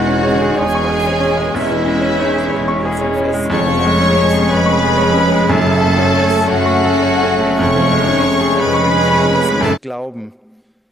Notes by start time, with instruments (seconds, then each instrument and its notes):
Already playing: double bass section E1, cello section E2, grand piano E2 E3 G#3, viola section G#3 C#4, bassoon G#3, clarinet D#4, violin section F#4 F#5, oboe F#4, flute section F#5
0.07 grand piano C#4
0.23 french horn section G#3 C#4, grand piano C#5
0.41 grand piano G#4
0.57 double bass section E1, cello section E2, violin section G#4 G#5, oboe G#4, grand piano C#5, flute section G#5
0.75 grand piano C#6
0.89 viola section G#3 C#4, grand piano G#4
1.06 grand piano C#5
1.20 french horn section G#3 C#4, grand piano C#4
1.37 grand piano G#3
1.54 double bass section E1, grand piano E2, cello section E2, bassoon G#3, clarinet C#4, violin section E4 E5, oboe E4, flute section E5
1.71 grand piano E3
1.85 viola section G#3 C#4, grand piano G#3, clarinet C#4
2.01 grand piano C#4
2.19 french horn section G#3 C#4, clarinet D#4, grand piano C#5
2.35 grand piano G#4
2.49 cello section E2, clarinet E4, grand piano C#5
2.53 double bass section E1, bassoon G#3
2.68 grand piano C#6
2.84 viola section G#3 C#4, grand piano G#4
3.01 grand piano C#5
3.17 french horn section G#3 C#4, grand piano C#4
3.34 grand piano G#3
3.50 double bass section F1, grand piano F2, cello section F2, french horn section G#3 C#4, bassoon G#3, clarinet C#4, oboe C#5, violin section C#5 C#6, flute section C#6
3.66 grand piano F3
3.83 grand piano G#3, viola section G#3 C#4
4.01 grand piano C#4
4.16 grand piano C#5
4.32 grand piano G#4
4.49 double bass section F1, cello section F2, violin section B4 B5, oboe B4, grand piano C#5, flute section B5
4.66 grand piano C#6
4.83 viola section G#3 C#4, grand piano G#4
4.98 grand piano C#5
5.14 grand piano C#4
5.32 grand piano G#3
5.48 double bass section F#1, grand piano F#2, timpani F#2, cello section F#2, viola section A3 C#4, bassoon A3, french horn section A3, violin section A4 A5, oboe A4, flute section A5
5.65 grand piano C#3
5.81 grand piano A3, viola section A3 C#4
5.98 grand piano C#4
6.15 grand piano C#5
6.32 grand piano A4
6.48 double bass section F#1, cello section F#2, violin section F#4 F#5, oboe F#4, grand piano C#5, flute section F#5
6.66 grand piano C#6
6.84 viola section A3 C#4, grand piano A4
7.03 grand piano C#5
7.22 grand piano C#4
7.41 grand piano A3
7.58 double bass section F1, grand piano F2, cello section F2, french horn section G#3, violin section C#5 C#6, oboe C#5, flute section C#6
7.76 grand piano F3
7.92 grand piano G#3, viola section G#3 C#4
8.07 grand piano C#4
8.22 grand piano C#5
8.41 grand piano G#4
8.57 double bass section F1, cello section F2, bassoon G#3, violin section B4, oboe B4, grand piano C#5, flute section B5
8.62 violin section B5
8.74 grand piano C#6
8.91 viola section G#3 C#4, grand piano G#4
9.08 grand piano C#5
9.25 grand piano C#4
9.43 grand piano G#3
9.61 double bass section F#1, grand piano F#2, timpani F#2, cello section F#2, french horn section A3 C#4, viola section A3 C#4, bassoon A3, clarinet C#4, oboe A4, violin section A4 A5, flute section A5